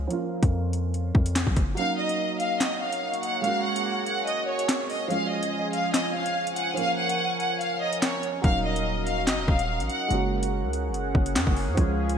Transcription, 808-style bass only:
0, 0, Header, 1, 2, 480
1, 0, Start_track
1, 0, Key_signature, -6, "minor"
1, 0, Tempo, 416667
1, 123, Time_signature, 4, 2, 24, 8
1, 14024, End_track
2, 0, Start_track
2, 0, Title_t, "808-style bass"
2, 0, Program_c, 0, 38
2, 491, Note_on_c, 0, 41, 98
2, 1290, Note_off_c, 0, 41, 0
2, 1322, Note_on_c, 0, 41, 104
2, 1675, Note_off_c, 0, 41, 0
2, 1690, Note_on_c, 0, 34, 101
2, 1799, Note_off_c, 0, 34, 0
2, 1805, Note_on_c, 0, 30, 104
2, 2034, Note_off_c, 0, 30, 0
2, 9723, Note_on_c, 0, 27, 106
2, 10684, Note_on_c, 0, 30, 96
2, 10701, Note_off_c, 0, 27, 0
2, 10811, Note_on_c, 0, 27, 103
2, 10828, Note_off_c, 0, 30, 0
2, 10915, Note_off_c, 0, 27, 0
2, 10921, Note_on_c, 0, 27, 110
2, 11291, Note_on_c, 0, 34, 96
2, 11308, Note_off_c, 0, 27, 0
2, 11398, Note_off_c, 0, 34, 0
2, 11645, Note_on_c, 0, 30, 109
2, 12251, Note_on_c, 0, 37, 96
2, 12268, Note_off_c, 0, 30, 0
2, 12548, Note_on_c, 0, 30, 96
2, 12565, Note_off_c, 0, 37, 0
2, 12829, Note_off_c, 0, 30, 0
2, 12842, Note_on_c, 0, 30, 107
2, 13083, Note_on_c, 0, 42, 97
2, 13100, Note_off_c, 0, 30, 0
2, 13204, Note_off_c, 0, 42, 0
2, 13211, Note_on_c, 0, 30, 105
2, 13451, Note_on_c, 0, 42, 99
2, 13468, Note_off_c, 0, 30, 0
2, 13558, Note_off_c, 0, 42, 0
2, 13564, Note_on_c, 0, 37, 110
2, 14024, Note_off_c, 0, 37, 0
2, 14024, End_track
0, 0, End_of_file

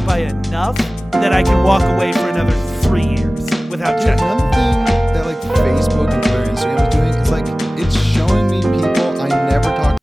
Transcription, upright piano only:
0, 0, Header, 1, 2, 480
1, 0, Start_track
1, 0, Tempo, 681818
1, 68, Time_signature, 4, 2, 24, 8
1, 7023, End_track
2, 0, Start_track
2, 0, Title_t, "Upright piano"
2, 0, Program_c, 0, 0
2, 0, Control_c, 0, 64, 127
2, 0, Note_on_c, 0, 53, 45
2, 0, Note_on_c, 0, 57, 41
2, 0, Note_on_c, 0, 60, 49
2, 0, Note_on_c, 0, 69, 69
2, 0, Note_on_c, 0, 72, 70
2, 0, Note_on_c, 0, 77, 90
2, 0, Note_on_c, 0, 79, 87
2, 794, Note_off_c, 0, 77, 0
2, 794, Note_on_c, 0, 77, 94
2, 800, Note_off_c, 0, 53, 0
2, 800, Note_on_c, 0, 53, 59
2, 804, Note_off_c, 0, 57, 0
2, 804, Note_on_c, 0, 57, 54
2, 807, Note_off_c, 0, 60, 0
2, 807, Note_on_c, 0, 60, 68
2, 809, Note_off_c, 0, 69, 0
2, 809, Note_on_c, 0, 69, 69
2, 1023, Note_off_c, 0, 69, 0
2, 1033, Note_on_c, 0, 81, 93
2, 1038, Note_off_c, 0, 77, 0
2, 1047, Note_off_c, 0, 72, 0
2, 1047, Note_on_c, 0, 72, 84
2, 1130, Note_off_c, 0, 53, 0
2, 1132, Note_off_c, 0, 57, 0
2, 1134, Note_off_c, 0, 60, 0
2, 1254, Note_off_c, 0, 81, 0
2, 1262, Note_off_c, 0, 72, 0
2, 1272, Note_on_c, 0, 77, 85
2, 1289, Note_on_c, 0, 69, 65
2, 1502, Note_off_c, 0, 69, 0
2, 1515, Note_on_c, 0, 74, 75
2, 1517, Note_off_c, 0, 77, 0
2, 1529, Note_on_c, 0, 65, 60
2, 1867, Note_off_c, 0, 74, 0
2, 1874, Note_off_c, 0, 65, 0
2, 1996, Note_on_c, 0, 51, 48
2, 1998, Control_c, 0, 64, 0
2, 2001, Note_off_c, 0, 79, 0
2, 2001, Note_on_c, 0, 55, 46
2, 2005, Note_on_c, 0, 58, 50
2, 2126, Control_c, 0, 64, 127
2, 2328, Note_off_c, 0, 51, 0
2, 2331, Note_off_c, 0, 55, 0
2, 2333, Note_off_c, 0, 58, 0
2, 2714, Note_on_c, 0, 77, 92
2, 2730, Note_on_c, 0, 69, 74
2, 2935, Note_off_c, 0, 77, 0
2, 2943, Note_off_c, 0, 69, 0
2, 2948, Note_on_c, 0, 81, 89
2, 2968, Note_on_c, 0, 72, 73
2, 3182, Note_off_c, 0, 72, 0
2, 3184, Note_on_c, 0, 79, 96
2, 3195, Note_off_c, 0, 81, 0
2, 3204, Note_on_c, 0, 70, 68
2, 3374, Note_off_c, 0, 79, 0
2, 3382, Note_off_c, 0, 70, 0
2, 3384, Note_on_c, 0, 79, 66
2, 3418, Note_on_c, 0, 77, 83
2, 3427, Note_off_c, 0, 79, 0
2, 3442, Note_on_c, 0, 70, 68
2, 3778, Note_off_c, 0, 77, 0
2, 3791, Note_off_c, 0, 70, 0
2, 3870, Note_on_c, 0, 71, 71
2, 3898, Note_on_c, 0, 72, 82
2, 3909, Note_off_c, 0, 71, 0
2, 3916, Note_on_c, 0, 51, 46
2, 3920, Note_on_c, 0, 55, 45
2, 3925, Note_on_c, 0, 58, 52
2, 3927, Note_on_c, 0, 63, 61
2, 4273, Note_off_c, 0, 63, 0
2, 4277, Note_on_c, 0, 75, 78
2, 4297, Note_off_c, 0, 72, 0
2, 4308, Note_on_c, 0, 67, 66
2, 4374, Note_off_c, 0, 75, 0
2, 4385, Note_on_c, 0, 75, 84
2, 4391, Note_off_c, 0, 67, 0
2, 4412, Note_on_c, 0, 67, 62
2, 4624, Note_off_c, 0, 67, 0
2, 4625, Note_on_c, 0, 79, 81
2, 4634, Note_off_c, 0, 75, 0
2, 4651, Note_on_c, 0, 70, 73
2, 4660, Note_off_c, 0, 79, 0
2, 4686, Note_off_c, 0, 70, 0
2, 4764, Note_on_c, 0, 77, 80
2, 4791, Note_on_c, 0, 69, 53
2, 5107, Note_off_c, 0, 55, 0
2, 5108, Note_off_c, 0, 51, 0
2, 5114, Note_off_c, 0, 58, 0
2, 5118, Note_on_c, 0, 55, 38
2, 5119, Note_on_c, 0, 51, 46
2, 5124, Note_on_c, 0, 58, 50
2, 5330, Note_off_c, 0, 51, 0
2, 5330, Note_off_c, 0, 55, 0
2, 5333, Note_off_c, 0, 58, 0
2, 5557, Note_off_c, 0, 77, 0
2, 5571, Note_off_c, 0, 69, 0
2, 5837, Control_c, 0, 64, 0
2, 5839, Note_on_c, 0, 72, 70
2, 5844, Note_on_c, 0, 65, 55
2, 5977, Control_c, 0, 64, 127
2, 6081, Note_on_c, 0, 53, 55
2, 6085, Note_on_c, 0, 57, 45
2, 6089, Note_on_c, 0, 60, 61
2, 6192, Note_off_c, 0, 65, 0
2, 6216, Note_on_c, 0, 75, 88
2, 6226, Note_on_c, 0, 67, 65
2, 6227, Note_off_c, 0, 72, 0
2, 6528, Note_off_c, 0, 75, 0
2, 6533, Note_off_c, 0, 67, 0
2, 6552, Note_on_c, 0, 77, 100
2, 6565, Note_on_c, 0, 69, 77
2, 6767, Note_off_c, 0, 53, 0
2, 6768, Note_off_c, 0, 57, 0
2, 6771, Note_off_c, 0, 60, 0
2, 6774, Note_off_c, 0, 77, 0
2, 6781, Note_off_c, 0, 69, 0
2, 6788, Note_on_c, 0, 79, 89
2, 6802, Note_on_c, 0, 72, 68
2, 7023, Note_off_c, 0, 72, 0
2, 7023, Note_off_c, 0, 79, 0
2, 7023, End_track
0, 0, End_of_file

